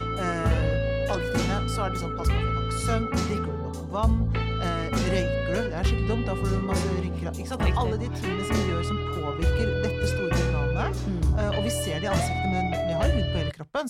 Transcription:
Already playing: A1 C4 D4 E4 F#4 A4
0.16 closed hi-hat
0.44 A1 A2 G3 A3 B3 C#4 G4, kick, closed hi-hat
0.51 C#5
1.06 B4, closed hi-hat
1.34 A1 A2 G3 B3 C#4, snare, closed hi-hat
1.39 A4
1.95 closed hi-hat
2.24 A1, kick, closed hi-hat
2.30 A4
2.83 A1, snare, closed hi-hat
3.12 E2 A2 G3 B3 C#4, closed hi-hat
3.16 snare
3.73 closed hi-hat
4.03 A1 A3 B3 C#4 G4, kick, closed hi-hat
4.36 A4
4.63 closed hi-hat
4.92 A1 A2 G3 B3 C#4, snare, closed hi-hat
4.96 C#5
5.54 B4, closed hi-hat
5.83 A1 G4, kick, closed hi-hat
6.41 A1, closed hi-hat
6.47 snare
6.71 E2 A2 G3 B3 C#4, closed hi-hat
6.76 snare
7.33 closed hi-hat
7.60 E1 E3 G#3 D4 E4 F#4, kick, closed hi-hat
8.21 G#4, closed hi-hat
8.50 E1 E3 G#3 D4 F#4, closed hi-hat
8.54 snare
9.12 closed hi-hat
9.42 E1 B4, kick, closed hi-hat
10.01 E1, closed hi-hat
10.06 snare
10.31 B1 E3 G#3 D4 F#4, closed hi-hat
10.35 snare
10.93 snare, closed hi-hat
11.21 E1 G#3 D4 E4 F#4, kick, closed hi-hat
11.54 D5
11.84 closed hi-hat
12.11 E1 E3 G#3 D4 F#4 F#5, closed hi-hat
12.16 snare
12.73 E5, closed hi-hat
13.01 E1 D5, kick, closed hi-hat

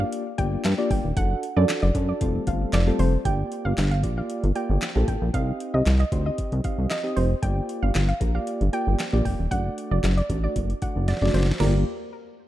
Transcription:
Already playing: A#3 D4 F4 G4 D5
0.12 closed hi-hat
0.38 G1 A#3 D4 F4 G4 D5 G5, kick, closed hi-hat
0.65 G2, snare, clap, closed hi-hat
0.78 A#3 D4 F4 G4 D5
0.91 G1 G5, kick, open hi-hat
1.05 D#1
1.16 F#1 D4 F#4 A4 F#5, kick, closed hi-hat
1.43 closed hi-hat
1.56 F#2 D4 F#4 A4 D5
1.69 snare, clap, closed hi-hat
1.82 F#1 D5
1.95 F#2 D4 F#4 A4, kick, closed hi-hat
2.09 D5
2.21 F1 G3 A3 C4 F4 A4, kick, closed hi-hat
2.47 G1 G3 A3 C4 F4 A4 F5, kick, closed hi-hat
2.73 F1 D5, snare, clap, closed hi-hat
2.87 G3 A3 C4 F4 A4
2.99 F1 C5, open hi-hat
3.25 G1 A#3 F4 G4 D5 G5, kick, closed hi-hat
3.52 closed hi-hat
3.65 G1 F5
3.77 G1, snare, clap, closed hi-hat
3.91 F5, closed hi-hat
4.03 A#1 A#3 F4 G4 D5, kick, closed hi-hat
4.17 A#3 F4 G4 D5 F5
4.30 closed hi-hat
4.44 G1, closed hi-hat
4.55 A#3 F4 G4 D5 G5, closed hi-hat
4.70 G1
4.82 snare, clap, closed hi-hat
4.95 A#1 A#3 F4 G4 A4
5.08 A1 G5, kick, closed hi-hat
5.22 A#1
5.33 C2 C4 D#4 G4 D#5 F5, kick, closed hi-hat
5.60 closed hi-hat
5.74 C2 D#5
5.86 C2, snare, clap, closed hi-hat
6.00 D#5, closed hi-hat
6.12 D2 C4 D#4 G4 C5, kick, closed hi-hat
6.25 C4 D#4 G4 D#5
6.38 kick, closed hi-hat
6.52 C2, closed hi-hat
6.64 C4 D#4 G4 D#5 F5, kick, closed hi-hat
6.78 C2
6.90 D#5, snare, clap, closed hi-hat
7.04 C4 D#4 G4 D#5
7.16 F1 C5, open hi-hat
7.42 G1 A#3 F4 G4 D5 G5, kick, closed hi-hat
7.69 closed hi-hat
7.83 G1 F5
7.95 G1, snare, clap, closed hi-hat
8.08 F5, closed hi-hat
8.20 A#1 A#3 F4 G4 A#4, kick, closed hi-hat
8.34 A#3 F4 G4 D5 F5
8.47 closed hi-hat
8.61 G1, closed hi-hat
8.73 A#3 F4 G4 D5 G5, closed hi-hat
8.87 G1
8.99 snare, clap, closed hi-hat
9.13 A#1 A#3 F4 G4 D5
9.25 F1 G5, kick, open hi-hat
9.39 D#1
9.51 F#1 A3 D4 F#4 D5 F#5, kick, closed hi-hat
9.78 closed hi-hat
9.91 F#1 D5
10.04 F#1, snare, clap, closed hi-hat
10.17 D5, closed hi-hat
10.29 A1 A3 D4 F#4 D5, kick, closed hi-hat
10.43 A3 D4 F#4 D5
10.56 F#1, kick, closed hi-hat
10.70 closed hi-hat
10.82 F#1 A3 D4 F#4 D5 F#5, kick, closed hi-hat
10.96 F#1
11.08 D5, snare, closed hi-hat
11.17 snare
11.22 F#1 A3 D4 F#4 D5, snare
11.34 F#1 C5, snare, open hi-hat
11.43 snare
11.51 snare
11.60 G1 A#3 F4 G4 A#4 D5, snare, floor tom, crash

